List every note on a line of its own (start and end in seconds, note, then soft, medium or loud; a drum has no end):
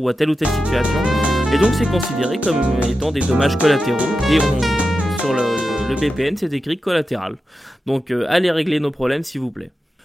0.44 1.00 F1 medium
0.44 0.58 G#3 medium
0.44 0.58 D#4 medium
0.44 0.59 G4 medium
0.44 0.67 G#4 medium
0.44 high bongo medium
0.44 high conga soft
0.44 maracas medium
0.64 0.85 G#3 medium
0.64 0.86 D#4 medium
0.64 0.86 G4 medium
0.64 1.06 A#4 loud
0.64 high bongo soft
0.64 high conga soft
0.64 maracas soft
0.84 high bongo medium
0.84 high conga medium
0.84 maracas medium
0.94 1.08 G#3 medium
0.94 1.08 D#4 medium
0.94 1.08 G4 medium
1.04 1.60 D2 medium
1.04 1.44 C5 loud
1.04 high bongo soft
1.04 high conga medium
1.04 maracas soft
1.14 1.24 G#3 medium
1.14 1.24 D#4 medium
1.14 1.24 G4 medium
1.23 1.87 C4 medium
1.23 1.87 E4 medium
1.23 1.87 F#4 medium
1.23 high bongo medium
1.23 high conga soft
1.23 maracas medium
1.43 1.81 A4 medium
1.43 high conga soft
1.43 maracas soft
1.63 1.98 G1 medium
1.63 high bongo soft
1.63 low bongo medium
1.63 high conga medium
1.63 maracas medium
1.83 2.21 F4 medium
1.83 high conga medium
1.83 maracas soft
2.02 high bongo medium
2.02 high conga soft
2.02 maracas medium
2.12 2.40 A#3 medium
2.12 2.40 C#4 medium
2.12 2.40 F4 medium
2.22 high bongo soft
2.22 high conga soft
2.22 maracas soft
2.43 high bongo medium
2.43 high conga medium
2.43 maracas medium
2.51 2.81 A#3 medium
2.51 2.82 C#4 medium
2.51 2.82 F4 loud
2.62 2.99 C2 medium
2.62 high bongo soft
2.62 high conga soft
2.62 maracas soft
2.82 high bongo medium
2.82 maracas medium
3.01 3.20 E2 medium
3.01 high conga soft
3.01 maracas soft
3.21 3.56 F2 medium
3.21 high bongo soft
3.21 low bongo medium
3.21 high conga medium
3.21 maracas medium
3.31 3.52 A#3 medium
3.31 3.52 E4 medium
3.31 3.52 G4 medium
3.40 high conga soft
3.40 maracas soft
3.60 3.74 G#3 medium
3.60 3.74 D#4 medium
3.60 3.75 G4 medium
3.60 3.84 G#4 medium
3.60 high bongo medium
3.60 high conga soft
3.60 maracas medium
3.79 4.01 G#3 medium
3.79 4.01 D#4 medium
3.79 4.01 G4 medium
3.79 4.21 A#4 medium
3.79 high bongo soft
3.79 high conga soft
3.79 maracas soft
3.99 high bongo medium
3.99 high conga medium
3.99 maracas medium
4.10 4.24 G#3 medium
4.10 4.24 D#4 medium
4.10 4.24 G4 medium
4.19 4.75 C2 medium
4.19 4.39 C#5 medium
4.19 high bongo soft
4.19 high conga medium
4.19 maracas soft
4.30 4.85 G#3 medium
4.30 4.85 D#4 medium
4.30 4.85 G4 medium
4.39 4.49 C5 medium
4.39 high bongo medium
4.39 high conga soft
4.39 maracas medium
4.59 5.02 A#4 medium
4.59 high conga soft
4.59 maracas soft
4.78 5.14 F2 medium
4.78 high bongo soft
4.78 low bongo medium
4.78 high conga medium
4.78 maracas medium
4.98 5.19 G#4 medium
4.98 high conga medium
4.98 maracas soft
5.18 6.33 C5 loud
5.18 high bongo medium
5.18 high conga soft
5.18 maracas medium
5.29 5.56 G#3 medium
5.29 5.56 D#4 medium
5.29 5.57 G4 medium
5.38 high bongo soft
5.38 high conga soft
5.38 maracas soft
5.57 high bongo medium
5.57 high conga medium
5.57 maracas medium
5.67 6.23 G#3 medium
5.67 6.23 D#4 medium
5.67 6.23 G4 loud
5.77 6.33 C2 medium
5.77 high bongo soft
5.77 high conga soft
5.77 maracas soft
5.97 high bongo medium
5.97 high conga medium
5.97 maracas medium
6.10 high bongo medium
6.10 high conga medium
6.17 6.36 D#5 medium
6.17 maracas soft
6.23 high bongo medium
6.36 6.72 F2 medium
6.36 6.56 F5 medium
6.36 low bongo medium
6.36 low conga medium
6.36 maracas medium
6.47 6.68 G#3 medium
6.47 6.68 D#4 medium
6.47 6.68 G4 medium
6.47 low conga medium
6.56 maracas soft
6.62 low bongo medium
6.62 low conga medium